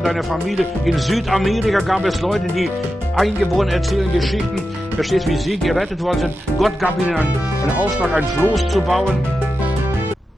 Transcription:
Already playing: upright bass G2, grand piano B3 B4 D5
0.05 high bongo, high conga, high timbale, short guiro, maracas
0.22 upright bass D2, grand piano F3 F4 F5, high bongo, high conga, short guiro, maracas
0.40 high bongo, high conga, high timbale, long guiro, maracas
0.57 grand piano F3 F4 F5, high conga, high timbale, maracas
0.75 upright bass C2, grand piano B3 B4 D5, high bongo, low bongo, high conga, low timbale, short guiro, maracas
0.92 grand piano E3 E4 E5, high bongo, high conga, high timbale, short guiro, maracas
1.09 high bongo, high timbale, long guiro, maracas
1.27 grand piano G3 G4 C5, high bongo, high conga, maracas
1.44 high bongo, high conga, high timbale, short guiro, maracas
1.62 upright bass G2, grand piano E3 E4 E5, high bongo, high conga, low conga, high timbale, short guiro, maracas
1.79 high bongo, high conga, low conga, long guiro, maracas
1.97 grand piano E3 E4 E5, high conga, high timbale, maracas
2.14 upright bass G2, high bongo, low bongo, high conga, high timbale, short guiro, maracas
2.31 grand piano F3 F4 F5, high bongo, high conga, short guiro, maracas
2.49 grand piano F3 F4 F5, high bongo, high conga, high timbale, long guiro, maracas
2.66 grand piano B3 B4 D5, high bongo, high conga, high timbale, maracas
2.83 high bongo, high conga, high timbale, short guiro, maracas
3.01 upright bass D2, grand piano F3 F4 F5, high bongo, high conga, short guiro, maracas
3.18 high bongo, high conga, high timbale, long guiro, maracas
3.36 upright bass D2, grand piano F3 F4 F5, high conga, high timbale, maracas
3.53 upright bass C2, grand piano B3 B4 D5, high bongo, low bongo, high conga, short guiro, maracas
3.70 grand piano E3 E4 E5, high bongo, high timbale, short guiro, maracas
3.88 high bongo, high conga, high timbale, long guiro, maracas
4.05 grand piano G3 G4 C5, high bongo, high conga, maracas
4.23 high bongo, high conga, high timbale, short guiro, maracas
4.40 upright bass G2, grand piano E3 E4 E5, high bongo, high conga, low conga, high timbale, short guiro, maracas
4.57 high bongo, high conga, long guiro, maracas
4.74 grand piano E3 E4 E5, high conga, high timbale, maracas
4.92 upright bass G2, high bongo, low bongo, high conga, high timbale, low timbale, short guiro, maracas
5.09 grand piano F3 F4 F5, high bongo, high conga, short guiro, maracas
5.26 upright bass G1, grand piano D4 F4 G4, low bongo, high conga, high timbale, long guiro, maracas
5.61 upright bass G1, grand piano D4 F4 G4, low bongo, high conga, high timbale, long guiro, maracas
6.13 upright bass G1, grand piano D4 F4 G4, low bongo, high conga, high timbale, long guiro, maracas
6.48 upright bass G1, grand piano D4 F4 G4, low bongo, high conga, high timbale, maracas
6.65 cowbell, high conga, low agogo, long guiro, maracas
6.82 horn section E3 E4, grand piano G3 G4 C5, high conga, maracas
6.99 grand piano G3 G4 C5, horn section G3 G4, cowbell, high conga, low timbale, low agogo, short guiro, maracas
7.16 upright bass C2, grand piano E3 E4 E5, horn section A3 A4, cowbell, high conga, low conga, low agogo, short guiro, maracas
7.34 horn section G3 G4, cowbell, high conga, low conga, long guiro, maracas
7.51 grand piano G3 G4 C5, high conga, low agogo, maracas
7.69 upright bass G1, horn section B3 B4, cowbell, high conga, low timbale, low agogo, short guiro, maracas
7.86 horn section A3 A4, grand piano B3 B4 D5, cowbell, high conga, short guiro, maracas
8.03 grand piano F3 F4 F5, horn section G3 G4, cowbell, high conga, low agogo, long guiro, maracas
8.20 horn section F3 F4, high conga, maracas
8.37 grand piano B3 B4 D5, cowbell, high conga, low timbale, low agogo, short guiro, maracas
8.55 upright bass D2, grand piano F3 F4 F5, cowbell, short guiro, maracas
8.72 grand piano B3 B4 D5, cowbell, high conga, low agogo, long guiro, maracas
8.89 grand piano B3 B4 D5, high conga, low agogo, maracas
9.06 upright bass C2, cowbell, high conga, low timbale, low agogo, short guiro, maracas
9.24 grand piano E3 E4 E5, cowbell, high conga, short guiro, maracas
9.41 cowbell, low agogo, long guiro, maracas
9.59 horn section E3 E4, grand piano G3 G4 C5, maracas
9.76 grand piano G3 G4 C5, horn section G3 G4, cowbell, high conga, low timbale, low agogo, short guiro, maracas
9.93 upright bass G2, grand piano E3 E4 E5, horn section A3 A4, cowbell, high conga, low conga, low agogo, short guiro, maracas

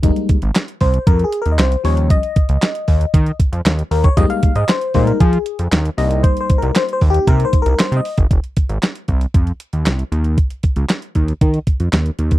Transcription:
0.02 analog synth bass F1, fm electric piano G3 G#3 A#3 D#4, kick, closed hi-hat
0.16 closed hi-hat
0.29 kick, closed hi-hat
0.42 analog synth bass G#1, closed hi-hat
0.55 snare, clap, closed hi-hat
0.68 closed hi-hat
0.81 analog synth bass C2, fm electric piano C5, kick, open hi-hat
0.94 closed hi-hat
1.07 analog synth bass F2, fm electric piano A#4, kick, closed hi-hat
1.19 closed hi-hat
1.24 fm electric piano G#4
1.32 closed hi-hat
1.42 fm electric piano A#4, closed hi-hat
1.46 analog synth bass D#2
1.52 fm electric piano D#5
1.59 analog synth bass C2, fm electric piano C5, snare, clap, closed hi-hat
1.72 closed hi-hat
1.84 analog synth bass D#2, fm electric piano F3 G3 C#4 C#5, open hi-hat
1.97 closed hi-hat
2.10 fm electric piano D#5, kick, closed hi-hat
2.23 closed hi-hat
2.36 kick, closed hi-hat
2.49 analog synth bass C#2, closed hi-hat
2.62 snare, clap, closed hi-hat
2.75 closed hi-hat
2.88 analog synth bass D#2, kick, open hi-hat
3.01 closed hi-hat
3.14 analog synth bass D#3, kick, closed hi-hat
3.26 closed hi-hat
3.40 kick, closed hi-hat
3.53 analog synth bass F2, closed hi-hat
3.65 analog synth bass D#2, snare, clap, closed hi-hat
3.79 closed hi-hat
3.91 analog synth bass D#2, fm electric piano A#4, open hi-hat
4.04 fm electric piano C#5, kick, closed hi-hat
4.16 analog synth bass F2, fm electric piano G3 G#3 A#3 D#4 D#5, kick, closed hi-hat
4.30 fm electric piano F5, closed hi-hat
4.43 kick, closed hi-hat
4.55 analog synth bass G#2, fm electric piano D#5, closed hi-hat
4.69 fm electric piano C5, snare, clap, closed hi-hat
4.81 closed hi-hat
4.94 analog synth bass A#2, fm electric piano G3 G#3 A#3 D#4 C5, kick, open hi-hat
5.07 fm electric piano A#4, closed hi-hat
5.20 analog synth bass F3, fm electric piano G#4, kick, closed hi-hat
5.33 closed hi-hat
5.46 closed hi-hat
5.59 analog synth bass F2, closed hi-hat
5.72 analog synth bass D#2, snare, clap, closed hi-hat
5.85 closed hi-hat
5.97 analog synth bass C2, fm electric piano G3 A#3 D#4 D#5, open hi-hat
6.11 closed hi-hat
6.23 fm electric piano C5, kick, closed hi-hat
6.37 fm electric piano C5, closed hi-hat
6.50 kick, closed hi-hat
6.58 fm electric piano A#4
6.62 analog synth bass C2, closed hi-hat
6.75 fm electric piano C5, snare, clap, closed hi-hat
6.89 closed hi-hat
6.93 fm electric piano C5
7.01 analog synth bass D#2, kick, open hi-hat
7.10 fm electric piano G4
7.14 closed hi-hat
7.27 analog synth bass C3, fm electric piano A#4, kick, closed hi-hat
7.40 closed hi-hat
7.45 fm electric piano C5
7.53 kick, closed hi-hat
7.62 analog synth bass C2, fm electric piano A#4, closed hi-hat
7.79 fm electric piano C5, snare, clap, closed hi-hat
7.92 analog synth bass C3, closed hi-hat
7.97 fm electric piano D#5
8.05 open hi-hat
8.18 analog synth bass G1, kick, closed hi-hat
8.31 analog synth bass F1, kick, closed hi-hat
8.44 closed hi-hat
8.57 kick, closed hi-hat
8.69 analog synth bass G#1, closed hi-hat
8.83 snare, clap, closed hi-hat
8.95 closed hi-hat
9.08 analog synth bass C2, kick, closed hi-hat
9.21 closed hi-hat
9.34 analog synth bass F2, kick, closed hi-hat
9.47 closed hi-hat
9.60 closed hi-hat
9.73 analog synth bass D#2, closed hi-hat
9.86 analog synth bass C2, snare, clap, closed hi-hat
9.99 closed hi-hat
10.12 analog synth bass D#2, closed hi-hat
10.24 closed hi-hat
10.38 kick, closed hi-hat
10.50 closed hi-hat
10.63 kick, closed hi-hat
10.76 analog synth bass C#2, closed hi-hat
10.89 snare, clap, closed hi-hat
11.02 closed hi-hat
11.15 analog synth bass D#2, kick, closed hi-hat
11.28 closed hi-hat
11.41 analog synth bass D#3, kick, closed hi-hat
11.54 closed hi-hat
11.67 kick, closed hi-hat
11.80 analog synth bass F2, closed hi-hat
11.93 analog synth bass D#2, snare, clap, closed hi-hat
12.06 closed hi-hat
12.19 analog synth bass D#2, closed hi-hat
12.31 kick, closed hi-hat

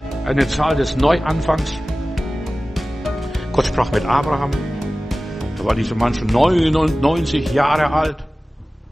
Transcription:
Already playing: steel-string acoustic guitar A2 E3 A3 C#4 E4, felt piano E3 A3 C#4 A4 E5
0.10 analog synth bass A1, steel-string acoustic guitar A3 C#4 E4 A4, ride
0.40 analog synth bass A1, steel-string acoustic guitar A2 E3 A3 C#4 E4 A4, kick, snare, ride
0.69 analog synth bass A1, steel-string acoustic guitar A3 C#4 E4 A4, felt piano G#4 E5, floor tom, ride
0.86 snare
0.99 analog synth bass A1, felt piano E3 A3 C#4, steel-string acoustic guitar A3 C#4 E4 A4, kick, ride
1.28 analog synth bass A1, steel-string acoustic guitar A3 C#4 E4 A4, floor tom, ride
1.58 analog synth bass A1, steel-string acoustic guitar A2 E3 A3 C#4 E4 A4, kick, snare, ride
1.87 analog synth bass A1, steel-string acoustic guitar A3 C#4 E4 A4, floor tom, ride
2.17 analog synth bass A#1, steel-string acoustic guitar A#2 F#3 G#3 C#4 F#4 A#4, felt piano F#3 G#3 A#3, kick, ride
2.46 analog synth bass A#1, steel-string acoustic guitar G#3 C#4 F#4 A#4, ride
2.76 analog synth bass A#1, steel-string acoustic guitar A#2 F#3 G#3 C#4 F#4 A#4, kick, snare, ride
3.05 analog synth bass A#1, steel-string acoustic guitar G#3 C#4 F#4 A#4, felt piano F#4 D#5, floor tom, ride
3.21 snare
3.34 analog synth bass A#1, steel-string acoustic guitar G#3 C#4 F#4 A#4, kick, ride
3.63 analog synth bass A#1, steel-string acoustic guitar G#3 C#4 F#4 A#4, floor tom, ride
3.93 analog synth bass A#1, steel-string acoustic guitar A#2 F#3 G#3 C#4 F#4 A#4, felt piano F#4 C#5, kick, snare, ride
4.22 analog synth bass A#1, steel-string acoustic guitar G#3 C#4 F#4 A#4, ride
4.51 analog synth bass G#1, steel-string acoustic guitar G#2 D#3 G#3 B3 D#4 A#4, felt piano G#3 A#3 B3 G#4, kick, ride
4.81 analog synth bass G#1, steel-string acoustic guitar G#3 B3 D#4 A#4, ride
5.11 analog synth bass G#1, steel-string acoustic guitar G#2 D#3 G#3 B3 D#4 A#4, kick, snare, ride
5.40 analog synth bass G#1, steel-string acoustic guitar G#3 B3 D#4 A#4, floor tom, ride
5.56 snare
5.69 analog synth bass G#1, steel-string acoustic guitar G#3 B3 D#4 A#4, felt piano G#3 A#3 B3, kick, ride
5.99 analog synth bass G#1, steel-string acoustic guitar G#3 B3 D#4 A#4, floor tom, ride
6.28 analog synth bass G#1, steel-string acoustic guitar G#2 D#3 G#3 B3 D#4 A#4, kick, snare
6.44 high tom
6.57 analog synth bass G#1, steel-string acoustic guitar G#3 B3 D#4 A#4, mid tom
6.73 floor tom
6.87 analog synth bass C#2, steel-string acoustic guitar C#3 E3 G#3 C#4 D#4 G#4, felt piano E3 C#4 D#4 G#4, kick, closed hi-hat
7.17 analog synth bass C#2, steel-string acoustic guitar G#3 C#4 D#4 G#4, closed hi-hat
7.31 felt piano B3 G#4
7.46 steel-string acoustic guitar G#3 C#4 D#4 G#4, felt piano E4 C#5, kick, snare, closed hi-hat
7.75 analog synth bass C#2, felt piano E3 C#4 D#4, steel-string acoustic guitar G#3 C#4 D#4 G#4, closed hi-hat, floor tom
8.04 analog synth bass C#2, steel-string acoustic guitar C#3 E3 G#3 C#4 D#4, felt piano G#4 D#5, kick, closed hi-hat

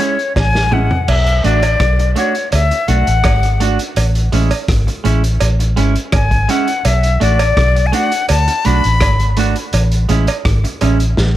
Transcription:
Already playing: flute C#5
0.00 clean electric guitar G#3 C#4 E4, closed hi-hat
0.19 closed hi-hat
0.36 fingered electric bass A1, flute G#5, kick, snare, cowbell
0.55 snare
0.71 clean electric guitar G#3 C#4 E4, flute F#5, mid tom
0.91 floor tom
1.08 fingered electric bass B1, flute E5, crash, cowbell
1.26 closed hi-hat
1.44 fingered electric bass A1, clean electric guitar A3 D4 F#4, flute D5, closed hi-hat
1.62 closed hi-hat, cowbell
1.80 fingered electric bass B1, kick, cross-stick, closed hi-hat
1.99 muted clean electric guitar stroke, closed hi-hat
2.16 clean electric guitar A3 D4 F#4, flute C#5, closed hi-hat
2.35 closed hi-hat
2.52 fingered electric bass D2, flute E5, closed hi-hat, cowbell
2.71 muted clean electric guitar stroke, closed hi-hat
2.88 fingered electric bass B1, clean electric guitar A3 D4 F#4, flute F#5, closed hi-hat
3.07 fingered electric bass A1, closed hi-hat
3.24 fingered electric bass G#1, kick, cross-stick, closed hi-hat, cowbell
3.43 closed hi-hat
3.60 clean electric guitar A3 D4 F#4, closed hi-hat
3.79 closed hi-hat
3.96 fingered electric bass A1, closed hi-hat, cowbell
4.15 closed hi-hat
4.32 fingered electric bass A1, clean electric guitar G#3 C#4 E4, closed hi-hat
4.51 closed hi-hat, cowbell
4.68 fingered electric bass G#1, kick, cross-stick, closed hi-hat
4.87 muted clean electric guitar stroke, closed hi-hat
5.04 fingered electric bass A1, clean electric guitar G#3 C#4 E4, closed hi-hat
5.24 closed hi-hat
5.40 fingered electric bass A1, closed hi-hat, cowbell
5.60 muted clean electric guitar stroke, closed hi-hat
5.76 fingered electric bass G#1, clean electric guitar G#3 C#4 E4, closed hi-hat
5.96 closed hi-hat
6.12 fingered electric bass G#1, flute G#5, kick, cross-stick, closed hi-hat, cowbell
6.31 kick, closed hi-hat
6.49 clean electric guitar G#3 C#4 E4, flute F#5, closed hi-hat
6.68 closed hi-hat
6.85 fingered electric bass B1, flute E5, closed hi-hat, cowbell
7.03 closed hi-hat
7.20 fingered electric bass A1, clean electric guitar A3 D4 F#4, flute D5, closed hi-hat
7.39 closed hi-hat, cowbell
7.57 fingered electric bass B1, kick, cross-stick, closed hi-hat
7.76 muted clean electric guitar stroke, closed hi-hat
7.86 flute G#5
7.92 clean electric guitar A3 D4 F#4, flute F#5, closed hi-hat
8.12 closed hi-hat
8.29 fingered electric bass D2, flute A5, closed hi-hat, cowbell
8.48 muted clean electric guitar stroke, closed hi-hat
8.65 fingered electric bass B1, clean electric guitar A3 D4 F#4, flute B5, closed hi-hat
8.84 fingered electric bass A1, closed hi-hat
9.00 fingered electric bass G#1, kick, cross-stick, closed hi-hat, cowbell
9.20 closed hi-hat
9.37 clean electric guitar A3 D4 F#4, closed hi-hat
9.56 closed hi-hat
9.73 fingered electric bass A1, closed hi-hat, cowbell
9.92 closed hi-hat
10.09 fingered electric bass A1, clean electric guitar G#3 C#4 E4, closed hi-hat
10.27 closed hi-hat, cowbell
10.45 fingered electric bass G#1, kick, cross-stick, closed hi-hat
10.64 muted clean electric guitar stroke, closed hi-hat
10.81 fingered electric bass A1, clean electric guitar G#3 C#4 E4, closed hi-hat, cowbell
11.00 closed hi-hat
11.17 fingered electric bass A1, snare

